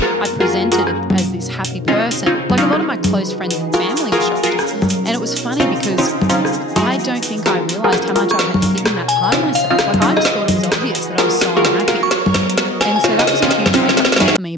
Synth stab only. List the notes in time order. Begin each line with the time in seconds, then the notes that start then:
0.02 F4 F#4 G#4 A#4
0.40 F4 F#4 G#4 A#4
0.72 F4 F#4 G#4 A#4
1.88 C4 C#4 D#4 F4
2.26 C4 C#4 D#4 F4
2.58 C4 C#4 D#4 F4
3.74 F4 F#4 G#4 A#4
4.12 F4 F#4 G#4 A#4
4.43 F4 F#4 G#4 A#4
5.60 C4 C#4 D#4 F4
5.98 C4 C#4 D#4 F4
6.29 C4 C#4 D#4 F4
6.76 D#4 E4 F#4 G#4
7.46 F4 F#4 G#4 A#4
7.84 F4 F#4 G#4 A#4
8.16 F4 F#4 G#4 A#4
9.32 C4 C#4 D#4 F4
9.70 C4 C#4 D#4 F4
10.02 C4 C#4 D#4 F4
11.18 F4 F#4 G#4 A#4
11.57 F4 F#4 G#4 A#4
11.88 F4 F#4 G#4 A#4
13.04 C4 C#4 D#4 F4
13.42 C4 C#4 D#4 F4
13.74 C4 C#4 D#4 F4
14.20 D#4 E4 F#4 G#4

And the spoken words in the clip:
I presented as this happy person. Like a lot of my mm. close friends and family were shocked. Mm. And it was funny because I don't think I realized how much I had hidden that part of myself. Like I just thought it was obvious that I was so unhappy. Mm. And so that was a huge wake up call for me.